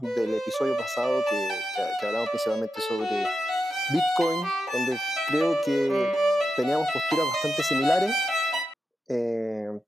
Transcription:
\new Staff \with { instrumentName = "Violin" } { \time 6/8 \key g \major \tempo 4. = 83 b'8 c''8 d''8 e''8 d''8 a''8 | g''8 fis''8 e''8 d''8 cis''8 a'8 | fis'8 e''8 fis''8 g''8 fis''8 c'''8 | g'8 a''8 g''8 e''8 d''8 b'8 |
\key e \minor g8 d''8 e''8 fis''8 e''8 c'''8 | dis''8 e''8 fis''8 g''8 e''8 b''8 | }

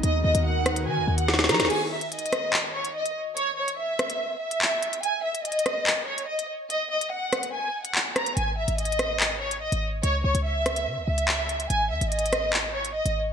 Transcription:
<<
  \new Staff \with { instrumentName = "Violin section" } { \time 4/4 \key dis \phrygian \tempo 4 = 144 dis''8 dis''8 fis''4 gis''8. fis''8. ais''8 | gis''8 e''8 dis''4. cis''8 dis''8 r8 | cis''8 cis''8 e''4. e''4. | gis''8 e''8 dis''4. cis''8 dis''8 r8 |
dis''8 dis''8 fis''4 gis''8. fis''8. ais''8 | gis''8 e''8 dis''4. cis''8 dis''8 r8 | cis''8 cis''8 e''4. e''4. | gis''8 e''8 dis''4. cis''8 dis''8 r8 | }
  \new Staff \with { instrumentName = "Analog synth pad" } { \time 4/4 \key dis \phrygian <dis dis' fis' ais'>1 | r1 | r1 | r1 |
r1 | r1 | r1 | r1 | }
  \new Staff \with { instrumentName = "808-style bass" } { \clef bass \time 4/4 \key dis \phrygian dis,8 dis,16 dis,4~ dis,16 dis16 dis,16 dis,4 fis16 dis,16 | r1 | r1 | r1 |
r1 | gis,,8. gis,,2~ gis,,8 gis,,8. | cis,8 cis,16 cis,4~ cis,16 cis16 cis,16 cis,4. | gis,,8 dis,16 gis,,2~ gis,,8 gis,,8. | }
  \new DrumStaff \with { instrumentName = "Drums" } \drummode { \time 4/4 hh8. hh16 r8 <hh ss>16 hh16 r8. hh16 sn32 sn32 sn32 sn32 <hh sn>32 sn32 <hh sn>32 sn32 | <cymc hh>8. hh16 \tuplet 3/2 { hh16 hh16 hh16 <hh ss>16 r16 r16 } hc8. hh16 r16 hh8. | hh8. hh16 r8 <hh ss>16 hh16 r8. hh16 hc8 hh16 hh16 | hh8. hh16 \tuplet 3/2 { hh16 hh16 hh16 <hh ss>16 r16 r16 } hc8. hh16 r16 hh8. |
hh8. hh16 r8 <hh ss>16 hh16 r8. hh16 hc8 <hh ss>16 hh16 | hh8. hh16 \tuplet 3/2 { hh16 hh16 hh16 <hh ss>16 r16 r16 } hc8. hh16 r16 hh8. | hh8. hh16 r8 <hh ss>16 hh16 r8. hh16 hc8 hh16 hh16 | hh8. hh16 \tuplet 3/2 { hh16 hh16 hh16 <hh ss>16 r16 r16 } hc8. hh16 r16 hh8. | }
>>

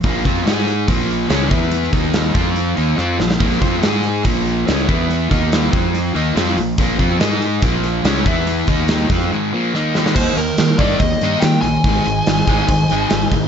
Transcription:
<<
  \new Staff \with { instrumentName = "Lead electric guitar" } { \time 4/4 \key ees \major \tempo 4 = 142 r1 | r1 | r1 | r1 |
r1 | r1 | c''8 bes'4 d''8 ees''4 g''8 aes''8~ | aes''2.~ aes''8 r8 | }
  \new Staff \with { instrumentName = "Tonewheel organ" } { \time 4/4 \key ees \major r1 | r1 | r1 | r1 |
r1 | r1 | <ees' g' bes' ees''>1 | <ees' aes' c'' ees''>1 | }
  \new Staff \with { instrumentName = "Overdriven electric guitar" } { \clef bass \time 4/4 \key ees \major <bes, f bes>8 <f c' f'>8 <aes ees' aes'>4 <bes, f bes>4 <des aes des'>8 <e b e'>8~ | <e b e'>8 <ees bes ees'>4 <f c' f'>4 <ees bes ees'>8 <f c' f'>8 <bes, f>8 | <bes, f bes>8 <f c' f'>8 <aes ees' aes'>4 <bes, f bes>4 <des aes des'>8 <e b e'>8~ | <e b e'>8 <ees bes ees'>4 <f c' f'>4 <ees bes ees'>8 <f c' f'>8 <bes, f>8 |
<bes, f bes>8 <f c' f'>8 <aes ees' aes'>4 <bes, f bes>4 <des aes des'>8 <e b e'>8~ | <e b e'>8 <ees bes ees'>4 <f c' f'>8 <aes, ees aes>8 <bes, f bes>8 <ees bes ees'>4 | <ees bes ees'>8 <ees bes>8 <ees bes>8 <ees bes ees'>8 <ees bes>8 <ees bes ees'>8 <ees bes>8 <ees bes>8 | <aes, ees aes>8 <aes, ees>8 <aes, ees>8 <aes, ees aes>8 <aes, ees>8 <aes, ees aes>8 <aes, ees>8 <aes, ees>8 | }
  \new Staff \with { instrumentName = "Fingered electric bass" } { \clef bass \time 4/4 \key ees \major bes,,8 f,8 aes,4 bes,,4 des,8 e,8~ | e,8 ees,4 f,4 ees,8 f,8 bes,,8 | bes,,8 f,8 aes,4 bes,,4 des,8 e,8~ | e,8 ees,4 f,4 ees,8 f,8 bes,,8 |
bes,,8 f,8 aes,4 bes,,4 des,8 e,8~ | e,8 ees,4 f,8 r2 | ees,8 ees,8 ees8 g,8 ees,8 g,8 ees8 bes,,8 | aes,,8 aes,,8 aes,,8 aes,,8 aes,,8 aes,,8 aes,,8 aes,,8 | }
  \new DrumStaff \with { instrumentName = "Drums" } \drummode { \time 4/4 <hho bd>8 <hho bd>8 <hho sn>8 hho8 <hho bd>8 hho8 <hho sn>8 <hho bd>8 | hho16 sn16 <hho bd>8 <hho sn>8 <hho bd>8 hho8 hho8 sn8 sn16 sn16 | <hho bd>16 sn16 <hho bd>8 <hho sn>8 hho8 <hho bd>8 hho8 <hho sn>8 <hho bd>8 | hho8 <hho bd>8 <hho sn>8 <hho bd>8 hho8 hho8 <hho sn>8 hho8 |
<hho bd>8 <hho bd>8 <hho sn>8 hho8 <hho bd>8 hho8 <hho sn>8 <hho bd>8 | hho8 <hho bd>8 <hho sn>8 <hho bd>8 r4 sn8 sn16 sn16 | <cymc bd>8 hho8 <hho sn>8 <hho bd>8 <hho bd>8 hho8 <hho sn>8 hho8 | <hho bd>8 hho8 <hho sn>8 <hho bd>8 <hho bd>8 hho8 <hho sn>8 <hho bd>8 | }
>>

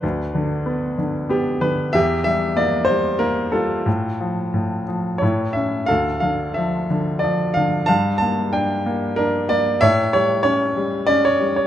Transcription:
<<
  \new Staff \with { instrumentName = "Grand piano" } { \time 3/4 \key g \dorian \tempo 4 = 94 << { b'4. r8 g'8 b'8 | e''8 e''8 d''8 c''8 bes'8 a'8~ | a'4. r8 cis''8 e''8 | f''8 f''8 e''8 r8 d''8 f''8 |
a''8 a''8 g''8 r8 bes'8 d''8 | e''8 cis''8 cis''4 d''16 cis''8 cis''16 | } \\ { d'4. r4. | g'4. r4 f'8~ | f'4. r8 e'4 | a'4. r4. |
f''4. r4. | cis''4. r4. | } >> }
  \new Staff \with { instrumentName = "Grand piano" } { \clef bass \time 3/4 \key g \dorian d,8 d8 b8 d8 b8 d8 | e,8 g8 bes8 g8 bes8 g8 | a,8 f8 a,8 f8 a,8 cis'8 | d,8 d8 f8 d8 f8 d8 |
g,8 bes8 d'8 bes8 d'8 bes8 | a,8 g8 cis'8 g8 cis'8 g8 | }
>>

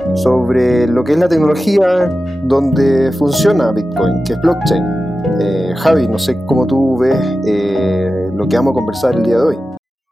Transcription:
<<
  \new Staff \with { instrumentName = "Felt piano" } { \time 3/4 \key ees \minor \tempo 4 = 93 << { r2. | r2. | r2. | r2. |
r4. bes''16 ges''16 r4 | } \\ { des''2 bes'4 | ees''2 ees''4 | f''8. ges''16 aes''4 ces''4 | ees''2 ees''4 |
ees''2 des''4 | } >> }
  \new Staff \with { instrumentName = "Felt piano" } { \clef bass \time 3/4 \key ees \minor ges,4 <ges des' ees'>4 <ges des' ees'>4 | f,4 <f aes ees'>4 <f aes ees'>4 | ces,4 <f aes ees'>4 <f aes ees'>4 | ges,4 <ges des' ees'>4 <ges des' ees'>4 |
ges,4 <ges des' ees'>4 <ges des' ees'>4 | }
>>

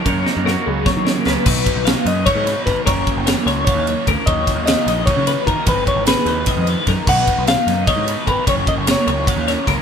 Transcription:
<<
  \new Staff \with { instrumentName = "Clean electric guitar" } { \time 7/8 \key fis \major \tempo 4 = 150 r2. r8 | r4. dis''8 cis''4 b'8 | ais'2 cis''4 r8 | dis''4 dis''4 cis''4 ais'8 |
b'8 cis''8 b'2 r8 | fis''4 eis''4 dis''4 b'8 | cis''8 dis''8 cis''2 r8 | }
  \new Staff \with { instrumentName = "Clean electric guitar" } { \time 7/8 \key fis \major cis''4 ais'8 gis'8 cis''8 ais'8 b'8 | b'4 eis''8 dis''8 cis''8 b'8 ais'8 | cis''4 ais'8 cis''8 eis''8 cis''8 ais'8 | cis''4 eis''8 dis''8 cis''8 b'8 ais'8 |
b'4 gis'8 b'8 dis''8 b'8 ais'8 | b'4 eis''8 dis''8 cis''8 b'8 ais'8 | cis''4 ais'8 cis''8 eis''8 cis''8 ais'8 | }
  \new Staff \with { instrumentName = "Clean electric guitar" } { \time 7/8 \key fis \major << { ais'8 dis'8 fis'2 ais'8 | r2. r8 | r2. r8 | r2. r8 |
r2. r8 | r2. r8 | r2. r8 | } \\ { <fis, fis>4. fis4 cis4 | r2. r8 | r2. r8 | r2. r8 |
r2. r8 | r2. r8 | r2. r8 | } >> }
  \new Staff \with { instrumentName = "Overdriven electric guitar" } { \time 7/8 \key fis \major <fis, cis fis ais cis'>8 <fis ais cis'>8 <cis fis ais cis'>4 <fis, cis fis ais cis'>8 <fis ais cis'>8 <cis fis ais cis'>8 | <b, fis b dis'>8 <fis b dis'>8 <b, fis b dis'>4 <b, fis b dis'>8 <fis b dis'>8 <b, fis b dis'>8 | <fis, cis fis ais cis'>8 <fis ais cis'>8 <cis fis ais cis'>4 <fis, cis fis ais cis'>8 <fis ais cis'>8 <cis fis ais cis'>8 | <dis fis ais dis'>8 <fis ais dis'>8 <dis fis ais dis'>4 <dis fis ais dis'>8 <fis ais dis'>8 <dis fis ais dis'>8 |
<gis, dis gis b dis'>8 <gis b dis'>8 <dis gis b dis'>4 <gis, dis gis b dis'>8 <gis b dis'>8 <dis gis b dis'>8 | <b, fis b dis'>8 <fis b dis'>8 <b, fis b dis'>4 <b, fis b dis'>8 <fis b dis'>8 <b, fis b dis'>8 | <fis, cis fis ais cis'>8 <fis ais cis'>8 <cis fis ais cis'>4 <fis, cis fis ais cis'>8 <fis ais cis'>8 <cis fis ais cis'>8 | }
  \new Staff \with { instrumentName = "Picked electric bass" } { \clef bass \time 7/8 \key fis \major fis,8 r16 fis,8 r16 cis,8 r16 dis8 r16 cis,16 r16 | b,,8 r16 b,,8 r16 fis,8 r16 gis,8 r16 gis,,16 r16 | fis,,8 r16 fis,,8 r16 cis,8 r16 dis,8 r16 d,16 r16 | dis,8 r16 dis,8 r16 ais,,8 r16 cis8 r16 dis16 r16 |
gis,,8 r16 gis,,8 r16 dis,8 r16 eis,8 r16 fis,16 r16 | b,,8 r16 b,,8 r16 fis,8 r16 gis,8 r16 gis,,16 r16 | fis,,8 r16 fis,,8 r16 cis,8 r16 dis,8 r16 cis,16 r16 | }
  \new DrumStaff \with { instrumentName = "Drums" } \drummode { \time 7/8 <bd cymr>8 sn8 sn4 <bd sn>8 sn8 sn8 | <cymc bd>8 <bd cymr>8 <cymr sn>8 <cymr sn>8 <bd cymr>8 <cymr sn>8 <bd cymr sn>8 | <bd cymr>8 <bd cymr>8 <cymr sn>8 <cymr sn>8 <bd cymr>8 cymr8 <bd cymr>8 | <bd cymr>8 <bd cymr sn>8 <cymr sn>8 <cymr sn>8 <bd cymr>8 <cymr sn>8 <bd cymr>8 |
<bd cymr>8 <bd cymr>8 <cymr sn>8 <cymr sn>8 <bd cymr sn>8 cymr8 <bd cymr sn>8 | <cymc bd>8 <bd cymr>8 <cymr sn>8 <cymr sn>8 <bd cymr>8 cymr8 <bd cymr>8 | <bd cymr>8 <bd cymr>8 <cymr sn>8 cymr8 <bd cymr>8 <cymr sn>8 <bd cymr sn>8 | }
>>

